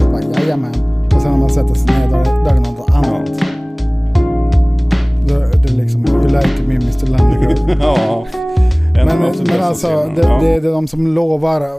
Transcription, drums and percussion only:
0.22 closed hi-hat
0.34 finger snap, snare, closed hi-hat
0.73 closed hi-hat
1.11 kick, closed hi-hat
1.49 closed hi-hat
1.75 closed hi-hat
1.87 finger snap, snare, closed hi-hat
2.25 closed hi-hat
2.49 kick, closed hi-hat
2.64 closed hi-hat
2.88 kick
3.04 closed hi-hat
3.26 closed hi-hat
3.38 finger snap, snare, closed hi-hat
3.78 closed hi-hat
4.15 kick, closed hi-hat
4.52 kick, closed hi-hat
4.79 closed hi-hat
4.91 finger snap, snare, closed hi-hat
5.29 closed hi-hat
5.53 kick, closed hi-hat
5.67 closed hi-hat
6.07 closed hi-hat
6.29 closed hi-hat
6.41 finger snap, snare, closed hi-hat
6.81 open hi-hat
7.06 closed hi-hat
7.18 kick, closed hi-hat
7.56 closed hi-hat
7.83 closed hi-hat
7.95 finger snap, snare, closed hi-hat
8.32 closed hi-hat
8.57 kick, closed hi-hat
8.71 closed hi-hat
8.95 kick
9.10 closed hi-hat
9.33 closed hi-hat
9.46 finger snap, snare, closed hi-hat
9.85 closed hi-hat
10.22 kick, closed hi-hat

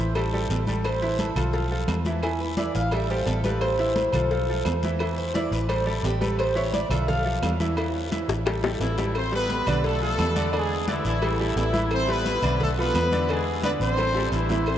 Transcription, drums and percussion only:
0.15 cowbell, high conga, low agogo, long guiro, claves
0.32 high conga
0.50 cowbell, high conga, low timbale, low agogo, short guiro
0.67 high conga, low agogo, short guiro
0.84 cowbell, high conga, low agogo, long guiro, claves
1.01 cowbell, high conga
1.19 cowbell, high conga, low timbale, low agogo, short guiro
1.36 cowbell, high conga, low conga, low agogo, short guiro, claves
1.53 cowbell, high conga, long guiro
1.70 high conga
1.88 cowbell, high conga, low timbale, low agogo, short guiro, claves
2.05 cowbell, high conga, short guiro
2.23 cowbell, low agogo, long guiro, claves
2.40 high conga
2.57 cowbell, high conga, low timbale, low agogo, short guiro
2.75 cowbell, high conga, short guiro
2.91 cowbell, high conga, low agogo, long guiro, claves
3.10 high conga
3.26 cowbell, high conga, low timbale, low agogo, short guiro
3.44 high conga, low agogo, short guiro
3.61 cowbell, high conga, low agogo, long guiro, claves
3.79 cowbell, high conga
3.96 cowbell, high conga, low timbale, low agogo, short guiro
4.13 cowbell, high conga, low conga, low agogo, short guiro, claves
4.31 cowbell, long guiro
4.48 high conga
4.65 cowbell, high conga, low timbale, low agogo, short guiro, claves
4.83 cowbell, high conga, short guiro
4.99 cowbell, high conga, low agogo, long guiro, claves
5.18 high conga
5.34 cowbell, high conga, low timbale, low agogo, short guiro
5.52 cowbell, short guiro
5.69 cowbell, high conga, low agogo, long guiro, claves
5.87 high conga
6.04 cowbell, high conga, low timbale, low agogo, short guiro
6.21 high conga, low agogo, short guiro
6.39 cowbell, high conga, low agogo, long guiro, claves
6.56 cowbell, high conga
6.73 cowbell, high conga, low timbale, low agogo, short guiro
6.90 cowbell, high conga, low conga, low agogo, short guiro, claves
7.08 cowbell, high conga, low conga, long guiro
7.26 high conga
7.43 cowbell, high conga, low timbale, low agogo, short guiro, claves
7.60 cowbell, high conga, short guiro
7.77 cowbell, high conga, low agogo, long guiro, claves
7.96 high conga
8.11 cowbell, high conga, low timbale, low agogo, short guiro
8.29 cowbell, high bongo, high conga, short guiro
8.46 cowbell, high bongo, high conga, low agogo, long guiro, claves
8.64 high bongo, high conga
8.81 cowbell, low bongo, high conga, low timbale, low agogo, short guiro
8.98 low bongo, high conga, low agogo, short guiro
9.15 cowbell, high conga, low agogo, long guiro, claves
9.33 cowbell, high conga
9.49 cowbell, high conga, low timbale, low agogo, short guiro
9.66 cowbell, high conga, low conga, low agogo, short guiro, claves
9.84 cowbell, high conga, long guiro
10.02 high conga
10.19 cowbell, high conga, low timbale, low agogo, short guiro, claves
10.36 cowbell, high conga, short guiro
10.53 cowbell, high conga, low agogo, long guiro, claves
10.71 high conga
10.88 cowbell, high conga, low timbale, low agogo, short guiro
11.05 cowbell, short guiro
11.22 cowbell, high conga, low agogo, long guiro, claves
11.40 high conga
11.57 cowbell, high conga, low timbale, low agogo, short guiro
11.74 high conga, low agogo, short guiro
11.91 cowbell, high conga, low agogo, long guiro, claves
12.09 cowbell, high conga
12.26 cowbell, high conga, low timbale, low agogo, short guiro
12.43 cowbell, high conga, low conga, low agogo, short guiro, claves
12.60 cowbell, high conga, low conga, long guiro
12.78 high conga
12.95 cowbell, high conga, low timbale, low agogo, short guiro, claves
13.12 cowbell, high conga, short guiro
13.29 cowbell, high conga, low agogo, long guiro, claves
13.47 high conga
13.63 cowbell, high conga, low timbale, low agogo, short guiro
13.81 cowbell, high conga, short guiro
13.97 cowbell, high conga, high timbale, low agogo, long guiro, claves
14.15 high conga, high timbale
14.32 cowbell, high conga, low timbale, low agogo, short guiro
14.49 high conga, low timbale, low agogo, short guiro
14.66 cowbell, high conga, low agogo, long guiro, claves

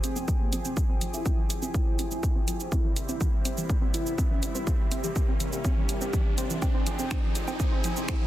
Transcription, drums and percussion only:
0.04 closed hi-hat, shaker
0.16 shaker
0.28 kick, shaker
0.53 closed hi-hat, shaker
0.65 shaker
0.77 kick, shaker
1.01 closed hi-hat, shaker
1.14 shaker
1.26 kick, shaker
1.50 closed hi-hat, shaker
1.63 shaker
1.74 kick, shaker
1.99 closed hi-hat, shaker
2.11 shaker
2.23 kick, shaker
2.48 closed hi-hat, shaker
2.60 shaker
2.72 kick, shaker
2.96 closed hi-hat, shaker
3.09 shaker
3.21 kick, shaker
3.45 closed hi-hat, shaker
3.58 shaker
3.70 kick, shaker
3.94 closed hi-hat, shaker
4.06 shaker
4.18 kick, shaker
4.43 closed hi-hat, shaker
4.55 shaker
4.67 kick, shaker
4.92 closed hi-hat, shaker
5.04 shaker
5.16 kick, shaker
5.40 closed hi-hat, shaker
5.53 shaker
5.65 kick, shaker
5.89 closed hi-hat, shaker
6.01 shaker
6.13 kick, shaker
6.38 closed hi-hat, shaker
6.50 shaker
6.62 kick, low woodblock, shaker
6.87 closed hi-hat, shaker
6.99 shaker
7.11 finger snap, kick, shaker
7.35 closed hi-hat, shaker
7.48 low woodblock, shaker
7.60 kick, shaker
7.84 closed hi-hat, shaker
7.97 shaker
8.08 finger snap, kick, shaker

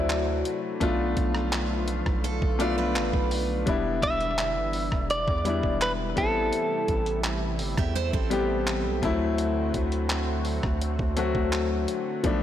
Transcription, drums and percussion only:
0.09 clap, closed hi-hat
0.45 closed hi-hat
0.81 kick, closed hi-hat
1.17 kick, closed hi-hat
1.35 cross-stick
1.52 clap, closed hi-hat
1.88 closed hi-hat
2.06 kick, cross-stick
2.24 closed hi-hat
2.42 kick
2.60 closed hi-hat
2.95 clap, closed hi-hat
3.13 kick
3.31 open hi-hat
3.67 kick, closed hi-hat
4.03 kick, closed hi-hat
4.21 closed hi-hat
4.38 clap, closed hi-hat
4.73 open hi-hat
4.92 kick, cross-stick
5.10 closed hi-hat
5.28 kick
5.45 closed hi-hat
5.63 kick
5.81 clap, closed hi-hat
6.17 kick, closed hi-hat
6.53 closed hi-hat
6.88 kick, closed hi-hat
7.06 closed hi-hat
7.24 clap, closed hi-hat
7.59 open hi-hat
7.78 kick, cross-stick
7.96 closed hi-hat
8.13 kick
8.31 closed hi-hat
8.67 clap, closed hi-hat
9.03 kick, closed hi-hat
9.38 closed hi-hat
9.74 kick, closed hi-hat
9.92 closed hi-hat
10.10 clap, closed hi-hat
10.45 open hi-hat
10.63 kick, cross-stick
10.81 closed hi-hat
10.99 kick
11.17 closed hi-hat
11.35 kick
11.52 clap, closed hi-hat
11.88 closed hi-hat
12.24 kick, closed hi-hat

